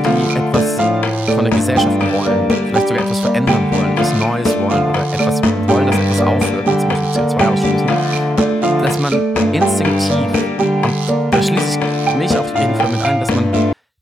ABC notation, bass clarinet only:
X:1
M:4/4
L:1/8
Q:1/4=122
K:Dm
V:1 name="Bass clarinet" clef=bass
D,3 A,,3 G,,2- | G,,3 G,3 D,2- | D,2 z D,3 G,,2- | G,,3 D,3 D,2- |
D,3 D,2 z G,,2- | G,,3 D,3 D,2- | D,3 A,,3 G,,2 |]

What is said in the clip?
die etwas von der Gesellschaft wollen, vielleicht sogar etwas verändern wollen, etwas Neues wollen oder etwas wollen, dass etwas aufhört, wie zum Beispiel CO2 ausstoßen, dass man instinktiv, und da schließe ich mich auch jeden Fall mit ein, dass man